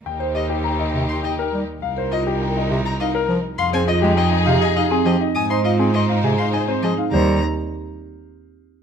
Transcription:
<<
  \new Staff \with { instrumentName = "Grand piano" } { \time 3/4 \key ees \major \tempo 4 = 102 g''16 c''16 ees''16 g'16 bes''16 ees''16 r8 g''16 bes'16 r8 | f''16 c''16 ees''16 g'16 g''16 ees''16 r8 f''16 bes'16 r8 | f''16 c''16 ees''16 g'16 g''16 ees''16 f''16 ees''16 f''16 aes'16 g'16 ees''16 | aes''16 ees''16 f''16 aes'16 c'''16 f''16 aes''16 f''16 aes''16 c''16 aes'16 f''16 |
c''8 r2 r8 | }
  \new Staff \with { instrumentName = "Violin" } { \time 3/4 \key ees \major r8 ees''16 r4 c'''16 ees''16 r8. | r8 ees''16 r4 bes''16 ees''16 r8. | c'''16 aes''16 ees''16 r16 ees''16 r8 aes''16 ees''16 r16 ees''16 r16 | ees'''16 c'''16 ees''16 r16 ees''16 r8 c'''16 ees''16 r16 ees''16 r16 |
bes''8 r2 r8 | }
  \new Staff \with { instrumentName = "Marimba" } { \time 3/4 \key ees \major r16 c''16 g'16 r4 r16 ees'16 r8. | r16 bes'16 f'16 r4 r16 ees'16 r8. | r16 aes'16 f'16 r8. g'16 r16 ees'16 c'16 r16 ees'16 | r16 c''16 f'16 r8. aes'16 r16 ees'16 c'16 r16 ees'16 |
g'8 r2 r8 | }
  \new Staff \with { instrumentName = "String section" } { \time 3/4 \key ees \major <ees' g'>2~ <ees' g'>8. r16 | <ees' bes'>2~ <ees' bes'>8. r16 | <ees' aes'>2~ <ees' aes'>8. r16 | <ees' c''>2~ <ees' c''>8. r16 |
r2. | }
  \new Staff \with { instrumentName = "Bass clarinet" } { \clef bass \time 3/4 \key ees \major r4. c16 r8. g16 r16 | r4. c16 r8. f16 r16 | r16 c'16 r16 aes16 r8 c16 r8. f16 r16 | r16 ees'16 r16 c'16 r8 c16 r8. f16 r16 |
g8 r2 r8 | }
  \new Staff \with { instrumentName = "Cello" } { \clef bass \time 3/4 \key ees \major ees,2. | c,2. | f,2. | aes,2. |
ees,8 r2 r8 | }
>>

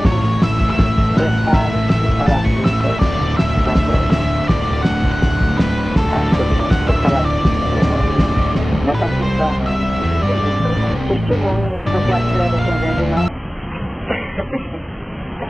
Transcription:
<<
  \new Staff \with { instrumentName = "Lead electric guitar" } { \time 4/4 \key a \mixolydian \tempo 4 = 162 cis''4 e''8. e''4~ e''16 fis''4 | e''4 e''4 a''8 cis'''8 e''8 e''8 | d''4 e''8. e''4~ e''16 e''4 | d''4 fis''8. fis''4~ fis''16 b'4 |
a'4 d''8. d''16 fis''8 e''4 d''8~ | d''2. r4 | b'8. c''8. c''8 e''4. d''8~ | d''4. r2 r8 |
d''8. e''8. e''8 f''4 r8 e''8 | }
  \new Staff \with { instrumentName = "Distorted electric guitar" } { \clef bass \time 4/4 \key a \mixolydian <a, e a>8 <e a>8 <a, e a>8 <e a>4 <e a>8 <a, e a>4 | <a, e a>8 <e a>8 <a, e a>8 <e a>4 <e a>8 <a, e a>4 | <d, a, d>8 <a, d>8 <d, a, d>8 <a, d>4 <a, d>8 <d, a, d>4 | <d, a, d>8 <a, d>8 <d, a, d>8 <a, d>4 <a, d>8 <d, a, d>4 |
<d, a, d>8 <a, d>8 <d, a, d>8 <a, d>4 <a, d>8 <d, a, d>4 | <d, a, d>8 <a, d>8 <d, a, d>8 <a, d>4 <a, d>8 <d, a, d>4 | <a, e a>8 <c g c'>2~ <c g c'>8 <e b e'>8 <g d' g'>8~ | <g d' g'>8 <a, e>8 <a, e a>8 <c g c'>8 <a, e>8 <g, d g>8 <a, e>8 r8 |
<g, d g>8 <bes, f bes>2~ <bes, f bes>8 <d a d'>8 <f c' f'>8 | }
  \new Staff \with { instrumentName = "Picked electric bass" } { \clef bass \time 4/4 \key a \mixolydian a,,8 a,,8 a,,4 a,,8 a,,8 a,,4 | a,,8 a,,8 a,,4 a,,8 a,,8 a,,4 | d,,8 d,,8 d,,4 d,,8 d,,8 d,,4 | d,,8 d,,8 d,,4 d,,8 d,,8 d,,4 |
d,,8 d,,8 d,,4 d,,8 d,,8 d,,4 | d,,8 d,,8 d,,4 d,,8 d,,8 d,,4 | a,,8 c,2~ c,8 e,8 g,8~ | g,8 a,,8 a,,8 c,8 a,,8 g,,8 a,,8 r8 |
g,,8 bes,,2~ bes,,8 d,8 f,8 | }
  \new DrumStaff \with { instrumentName = "Drums" } \drummode { \time 4/4 <hho bd sn>4 <hho sn>8 bd8 <hho bd sn>8 bd8 <hho sn>4 | <hho bd sn>4 <hho sn>8 bd8 <hho bd sn>8 bd8 <hho sn>4 | <cymc bd sn>4 <hho sn>8 bd8 <hho bd sn>8 bd8 <hho sn>4 | <hho bd sn>4 <hho sn>8 bd8 <hho bd sn>8 bd8 <hho sn>4 |
<hho bd sn>4 <hho sn>8 bd8 <hho bd sn>8 bd8 <hho sn>4 | <hho bd sn>4 <hho sn>8 bd8 <hho bd sn>8 bd8 sn8 tomfh8 | r4 r4 r4 r4 | r4 r4 r4 r4 |
r4 r4 r4 r4 | }
>>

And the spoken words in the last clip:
luz. Prepare-se para as lutas com prova. Acho que podemos ficou caladinho. Né? Não é para assustar, não. Testemunho, porque as trevas estão vendo não.